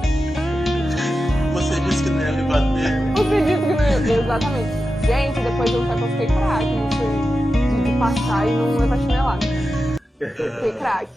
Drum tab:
CC |x-------|--------|--------|--------|
RD |xxxxxxxx|xxxxxxxx|xxxxxxxx|xxxxxxxx|
TB |--x---x-|--x---x-|--x---x-|--x---x-|
SD |--o---o-|--o---o-|--o---o-|--o---o-|
BD |o---o---|o---o---|o---o---|o---oo--|